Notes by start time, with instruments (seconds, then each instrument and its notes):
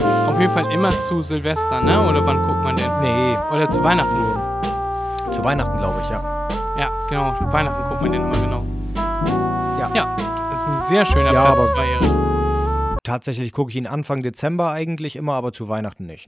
Already playing: upright bass A2, grand piano G3 A3
0.00 grand piano C4 D#4, muted trumpet F4
0.05 grand piano G4
0.33 muted trumpet G4
0.64 muted trumpet C5
0.90 upright bass E2, brush sweep, snare, hi-hat pedal
1.56 muted trumpet A4
1.82 upright bass F2, grand piano D#3 F3 A3 C4, brush sweep
1.87 grand piano G4
2.77 muted trumpet D4, brush sweep, snare, hi-hat pedal
3.38 muted upright bass stroke
3.43 muted trumpet D#4
3.69 upright bass A#1, grand piano F3 A#3 C4 D4, brush sweep
3.74 muted trumpet A#4, grand piano C5
4.36 muted trumpet G4
4.63 brush sweep, snare, hi-hat pedal
5.25 grand piano A#3 C4 G4, muted trumpet F4
5.55 upright bass F1, brush sweep
5.60 muted trumpet D4
6.23 muted trumpet D4
6.50 brush sweep, snare, hi-hat pedal
6.54 muted trumpet A4
7.14 muted trumpet G4
7.40 upright bass E1, brush sweep
7.45 muted trumpet C#4
8.01 grand piano E3 G3 B3 D4 F#4
8.06 muted trumpet D4
8.33 upright bass G1, brush sweep, snare, hi-hat pedal
8.95 muted trumpet E4, snare
9.21 grand piano E3 G3
9.25 upright bass A1, grand piano B3 C#4, muted trumpet F#4, brush sweep, snare
9.32 grand piano F#4
9.90 muted trumpet F#4
10.18 muted trumpet E4, brush sweep, snare, hi-hat pedal
10.78 muted trumpet F#4, muted upright bass stroke
11.09 upright bass D2, brush sweep
11.13 muted trumpet C#5
11.74 muted trumpet B4
12.00 upright bass C#2, grand piano E3 A3 B3 D4 F#4, brush sweep, snare, hi-hat pedal
12.05 muted trumpet G#4
12.67 muted trumpet A4
12.91 upright bass A1, brush sweep